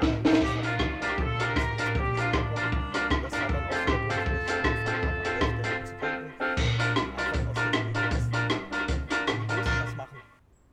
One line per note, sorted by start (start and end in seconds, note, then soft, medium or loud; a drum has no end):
0.02 0.21 A1 medium
0.02 kick loud
0.02 snare medium
0.24 0.39 A1 medium
0.24 0.36 C4 medium
0.24 0.33 D4 medium
0.24 0.36 F4 medium
0.24 0.34 F4 medium
0.24 0.36 A4 medium
0.24 0.36 A4 loud
0.24 0.36 C5 medium
0.24 0.37 F5 medium
0.24 snare medium
0.33 snare medium
0.41 0.74 A#1 loud
0.41 0.52 D4 medium
0.41 0.52 G4 loud
0.41 kick loud
0.41 crash medium
0.63 0.74 D4 medium
0.63 0.99 D4 medium
0.63 0.74 F4 medium
0.63 1.00 F4 loud
0.63 0.74 A#4 medium
0.63 0.75 A#4 loud
0.63 0.75 D5 medium
0.63 0.75 F5 medium
0.63 closed hi-hat medium
0.79 0.98 D2 medium
0.79 kick loud
0.79 cross-stick loud
1.01 1.15 C2 medium
1.01 1.13 D4 medium
1.01 1.17 D#4 medium
1.01 1.13 F4 medium
1.01 1.18 G4 loud
1.01 1.13 A#4 medium
1.01 1.13 A#4 loud
1.01 1.13 D5 loud
1.01 1.13 F5 loud
1.01 closed hi-hat medium
1.18 1.51 A#1 medium
1.18 1.41 F4 medium
1.18 1.41 A4 loud
1.18 kick loud
1.39 1.51 D4 medium
1.39 1.52 F4 medium
1.39 1.79 G4 medium
1.39 1.51 A#4 medium
1.39 1.52 A#4 loud
1.39 1.80 A#4 loud
1.39 1.52 D5 medium
1.39 1.52 F5 medium
1.39 closed hi-hat medium
1.56 1.75 A1 loud
1.56 muted clean electric guitar stroke soft
1.56 kick loud
1.56 cross-stick loud
1.78 1.93 A1 medium
1.78 1.90 D4 medium
1.78 1.90 F4 medium
1.78 1.96 G4 medium
1.78 1.90 A#4 medium
1.78 1.90 A#4 loud
1.78 1.95 A#4 loud
1.78 1.90 D5 medium
1.78 1.91 F5 medium
1.78 closed hi-hat medium
1.95 2.28 A#1 loud
1.95 2.19 D4 medium
1.95 2.19 G4 loud
1.95 kick loud
2.17 2.28 D4 medium
2.17 2.34 D4 medium
2.17 2.29 F4 medium
2.17 2.34 F4 medium
2.17 2.29 A#4 medium
2.17 2.29 A#4 loud
2.17 2.29 D5 medium
2.17 2.29 F5 medium
2.17 closed hi-hat medium
2.33 2.52 A1 loud
2.33 3.12 A#3 medium
2.33 3.12 D4 medium
2.33 kick loud
2.33 cross-stick loud
2.55 2.70 A#1 medium
2.55 2.67 D4 medium
2.55 2.67 F4 medium
2.55 2.67 A#4 medium
2.55 2.68 D5 loud
2.55 2.68 F5 medium
2.55 closed hi-hat medium
2.72 3.11 C2 medium
2.72 kick loud
2.93 3.05 D4 loud
2.93 3.05 F4 medium
2.93 3.05 A#4 medium
2.93 3.06 A#4 loud
2.93 3.06 D5 medium
2.93 3.06 F5 medium
2.93 cross-stick medium
2.93 closed hi-hat medium
3.10 3.30 D2 loud
3.10 muted clean electric guitar stroke soft
3.10 kick loud
3.10 cross-stick loud
3.32 3.46 G1 medium
3.32 3.43 D4 loud
3.32 3.44 F4 medium
3.32 3.49 G4 medium
3.32 3.44 A#4 medium
3.32 3.44 A#4 loud
3.32 3.48 A#4 medium
3.32 3.44 D5 loud
3.32 3.45 F5 medium
3.32 closed hi-hat medium
3.49 3.82 F1 loud
3.49 3.71 F4 medium
3.49 3.72 A4 loud
3.49 kick loud
3.70 3.82 C4 loud
3.70 3.88 D4 medium
3.70 3.82 F4 medium
3.70 3.87 F4 medium
3.70 3.82 A4 medium
3.70 3.83 A4 loud
3.70 3.83 C5 medium
3.70 3.83 F5 medium
3.70 closed hi-hat medium
3.87 4.06 A1 loud
3.87 4.09 C4 medium
3.87 4.09 G4 medium
3.87 kick loud
3.87 cross-stick loud
4.09 4.24 G1 medium
4.09 4.21 C4 medium
4.09 4.21 F4 medium
4.09 6.20 F4 medium
4.09 4.21 A4 medium
4.09 4.21 A4 loud
4.09 6.19 A4 loud
4.09 4.21 C5 loud
4.09 4.21 F5 loud
4.09 closed hi-hat medium
4.26 4.59 F1 loud
4.26 kick loud
4.47 4.59 C4 medium
4.47 4.60 F4 medium
4.47 4.59 A4 medium
4.47 4.60 A4 loud
4.47 4.60 C5 medium
4.47 4.60 F5 medium
4.47 closed hi-hat medium
4.64 4.83 A1 medium
4.64 muted clean electric guitar stroke soft
4.64 kick loud
4.64 cross-stick loud
4.86 5.01 G1 loud
4.86 4.98 C4 medium
4.86 4.98 F4 medium
4.86 4.98 A4 medium
4.86 4.98 A4 loud
4.86 4.98 C5 medium
4.86 4.98 F5 loud
4.86 closed hi-hat medium
5.03 5.36 F1 loud
5.03 kick loud
5.24 5.36 C4 medium
5.24 5.37 F4 medium
5.24 5.36 A4 medium
5.24 5.37 A4 loud
5.24 5.36 C5 medium
5.24 5.37 F5 medium
5.24 closed hi-hat medium
5.41 5.60 A1 medium
5.41 kick loud
5.41 cross-stick loud
5.63 5.78 G1 loud
5.63 5.75 C4 medium
5.63 5.75 F4 medium
5.63 5.75 A4 medium
5.63 5.76 A4 medium
5.63 5.75 C5 medium
5.63 5.75 F5 medium
5.63 closed hi-hat medium
6.02 6.13 C4 medium
6.02 6.14 F4 medium
6.02 6.13 A4 medium
6.02 6.14 A4 loud
6.02 6.14 C5 medium
6.02 6.14 F5 medium
6.18 muted clean electric guitar stroke soft
6.40 6.52 C4 medium
6.40 6.52 F4 medium
6.40 6.52 A4 medium
6.40 6.52 A4 loud
6.40 6.52 C5 medium
6.40 6.52 F5 medium
6.57 6.90 A#1 loud
6.57 kick loud
6.57 crash medium
6.78 6.90 D4 medium
6.78 6.90 F4 medium
6.78 6.91 F4 medium
6.78 6.91 A#4 medium
6.78 6.91 A#4 loud
6.78 6.91 D5 medium
6.78 closed hi-hat medium
6.96 7.29 C2 loud
6.96 cross-stick loud
6.96 closed hi-hat medium
7.17 7.29 D4 medium
7.17 7.29 F4 loud
7.17 7.29 F4 medium
7.17 7.29 A#4 medium
7.17 7.30 A#4 loud
7.17 7.30 D5 medium
7.17 closed hi-hat medium
7.33 7.67 A#1 medium
7.33 kick loud
7.33 closed hi-hat medium
7.56 7.67 D4 loud
7.56 7.68 F4 medium
7.56 7.68 A#4 medium
7.56 7.68 A#4 loud
7.56 7.68 D5 loud
7.56 closed hi-hat medium
7.72 8.05 A1 loud
7.72 cross-stick loud
7.72 closed hi-hat medium
7.94 8.06 D4 loud
7.94 8.06 F4 medium
7.94 8.06 A#4 medium
7.94 8.07 A#4 loud
7.94 8.07 D5 loud
7.94 closed hi-hat medium
8.11 8.44 A#1 loud
8.11 kick loud
8.11 closed hi-hat medium
8.33 8.44 D4 loud
8.33 8.45 F4 medium
8.33 8.45 A#4 medium
8.33 8.45 A#4 loud
8.33 8.46 D5 medium
8.33 closed hi-hat medium
8.49 8.83 C2 loud
8.49 cross-stick loud
8.49 closed hi-hat medium
8.71 8.83 D4 medium
8.71 8.83 F4 medium
8.71 8.84 A#4 loud
8.71 8.84 D5 loud
8.71 closed hi-hat medium
8.88 9.21 D2 medium
8.88 kick loud
8.88 closed hi-hat medium
9.10 9.22 D4 loud
9.10 9.22 F4 medium
9.10 9.22 A#4 medium
9.10 9.23 A#4 loud
9.10 9.23 D5 loud
9.10 cross-stick medium
9.10 closed hi-hat medium
9.27 9.60 A1 medium
9.27 cross-stick loud
9.27 closed hi-hat medium
9.49 9.61 D4 medium
9.49 9.60 F4 medium
9.49 9.61 F4 medium
9.49 9.61 A#4 medium
9.49 9.61 A#4 loud
9.49 9.61 D5 medium
9.49 closed hi-hat medium
9.65 9.87 A#1 medium
9.65 9.82 D4 medium
9.65 9.79 F4 medium
9.65 9.83 F4 medium
9.65 9.80 A#4 medium
9.65 9.83 A#4 loud
9.65 9.80 D5 medium
9.65 kick loud
9.65 splash medium